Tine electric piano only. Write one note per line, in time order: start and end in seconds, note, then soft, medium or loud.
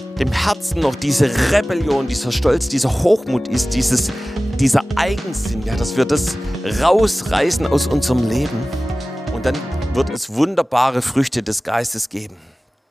0.00 1.05 F#3 medium
0.00 1.05 D#4 medium
0.00 1.06 F4 medium
0.00 1.06 C#5 medium
1.09 1.36 F#3 medium
1.09 1.36 D#4 medium
1.09 1.36 F4 medium
1.09 1.37 C#5 medium
1.36 3.23 G#3 medium
1.36 3.24 C#4 medium
1.36 3.24 F4 medium
1.36 3.24 B4 medium
3.27 3.53 G#3 medium
3.27 3.55 C#4 medium
3.27 3.55 F4 medium
3.27 3.55 C#5 medium
3.54 5.68 G#3 medium
3.54 5.69 B3 medium
3.54 5.69 F#4 medium
3.54 5.70 A#4 medium
5.72 7.59 F#3 medium
5.72 7.60 C#4 medium
5.72 7.60 F4 medium
5.72 5.82 G#4 medium
5.81 7.64 A#4 medium
7.63 7.71 F3 medium
7.63 9.78 D#4 medium
7.63 9.78 F4 medium
7.63 9.79 C#5 medium
7.69 9.81 F#3 medium
10.08 10.16 G#3 medium
10.08 10.16 C#4 medium
10.08 10.16 F4 medium
10.08 10.16 B4 medium